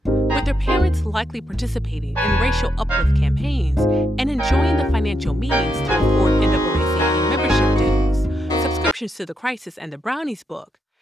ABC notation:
X:1
M:4/4
L:1/8
Q:"Swing" 1/4=161
K:Ab
V:1 name="Trumpet section"
z [Acgb] z [Acgc'] z4 | z3 [=B^c^g=a]3 z [E=c^cf] | z6 z [EBdg]- | [EBdg]2 z3 [EBdg] z [_GBca] |
[K:Abmix] z4 z [GBca] z2 | [GBca] z6 [E_cdf] |]
V:2 name="Grand piano"
[CEGB] z2 [CEGB] z4 | z8 | z4 [EFAc] z3 | [DFGB]4- [DFGB] z3 |
[K:Abmix] [CEGB]4- [CEGB] z3 | [CEGB]4- [CEGB] z3 |]
V:3 name="Saxophone section"
z8 | z8 | z8 | z4 z [E,B,DG]2 [_G,CEA]- |
[K:Abmix] [G,CEA] [G,CEB] [G,CEA]2 [G,CEB] [G,CEB]2 [B,EGc] | [G,CEA] [E,B,CG]2 z2 [E,B,CG]2 [F,_CEA] |]
V:4 name="Upright bass" clef=bass
A,,,2 G,,,2 E,,4 | =A,,,4 =E,,,4 | D,,2 C,,2 A,,,4 | E,,2 =D,,2 B,,,2- (3B,,, _D,, =A,,, |
[K:Abmix] A,,,3 z E,,4 | A,,,2 =G,,,2 E,,4 |]